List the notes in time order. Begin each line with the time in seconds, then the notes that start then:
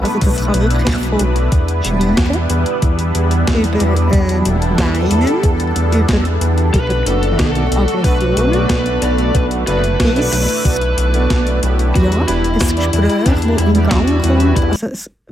Already playing: A3 B3 D4 E4 B4
0.05 closed hi-hat
0.21 B1, kick, closed hi-hat
0.38 closed hi-hat
0.54 B1, closed hi-hat
0.70 closed hi-hat
0.87 B1, kick, snare, closed hi-hat
1.03 closed hi-hat
1.19 B1, closed hi-hat
1.36 closed hi-hat
1.52 E2 G3 B3, kick, closed hi-hat
1.68 closed hi-hat
1.84 E1, closed hi-hat
2.01 closed hi-hat
2.17 E2, kick, snare, closed hi-hat
2.33 closed hi-hat
2.50 E2, closed hi-hat
2.66 closed hi-hat
2.82 E2, kick, closed hi-hat
2.99 closed hi-hat
3.15 E2, closed hi-hat
3.31 closed hi-hat
3.47 E2, kick, snare, closed hi-hat
3.64 closed hi-hat
3.80 E2, closed hi-hat
3.96 closed hi-hat
4.13 E2 A4, kick, closed hi-hat
4.29 closed hi-hat
4.45 E1, closed hi-hat
4.62 closed hi-hat
4.78 E2, kick, snare, closed hi-hat
4.95 closed hi-hat
5.11 E2, closed hi-hat
5.27 closed hi-hat
5.43 E2, kick, closed hi-hat
5.60 closed hi-hat
5.76 E2, closed hi-hat
5.92 closed hi-hat
6.09 E2, kick, snare, closed hi-hat
6.25 closed hi-hat
6.41 E2, closed hi-hat
6.58 closed hi-hat
6.74 B1 A3 F#4 B4, kick, closed hi-hat
6.90 closed hi-hat
7.06 F#1 B3 D4 F#4 A4 B4, closed hi-hat
7.23 closed hi-hat
7.39 B1 A4, kick, snare, closed hi-hat
7.55 B3 D4 F#4 A4 D5, closed hi-hat
7.71 B1, closed hi-hat
7.88 closed hi-hat
8.04 B1 B3 D4 F#4 A4 B4, kick, closed hi-hat
8.21 closed hi-hat
8.37 B1, closed hi-hat
8.53 B3 D4 F#4 A4 D5, closed hi-hat
8.69 B1 B4, kick, snare, closed hi-hat
8.86 closed hi-hat
9.02 B1 B3 D4 F#4 A4 B4 D5, closed hi-hat
9.18 closed hi-hat
9.35 B1 E4 B4, kick, closed hi-hat
9.51 closed hi-hat
9.67 F#1 B3 D4 F#4 A4 B4, closed hi-hat
9.84 closed hi-hat
10.00 B1, kick, snare, closed hi-hat
10.16 B3 D4 F#4 A4 D5, closed hi-hat
10.32 B1 B4, closed hi-hat
10.49 closed hi-hat
10.65 B1 B3 D4 F#4 A4 B4, kick, closed hi-hat
10.81 closed hi-hat
10.97 B1, closed hi-hat
11.14 B3 D4 F#4 A4 D5, closed hi-hat
11.30 B1, kick, snare, closed hi-hat
11.47 closed hi-hat
11.63 B1 B3 D4 E4 G4 B4, closed hi-hat
11.79 closed hi-hat
11.95 E2 G3 E4 F#4, kick, closed hi-hat
12.12 closed hi-hat
12.28 E1 B3 D4 E4 G4 B4, closed hi-hat
12.44 closed hi-hat
12.61 E2, kick, snare, closed hi-hat
12.77 B3 D4 E4 G4 D5, closed hi-hat
12.93 E2, closed hi-hat
13.10 closed hi-hat
13.26 E2 B3 D4 E4 G4 B4, kick, closed hi-hat
13.42 closed hi-hat
13.58 E2 E4, closed hi-hat
13.75 B3 D4 E4 G4 D5, closed hi-hat
13.91 E2 F#4, kick, snare, closed hi-hat
14.07 closed hi-hat
14.23 E2 G3 B3 D4 E4 B4, closed hi-hat
14.40 closed hi-hat
14.56 E2 E4, kick, closed hi-hat
14.73 closed hi-hat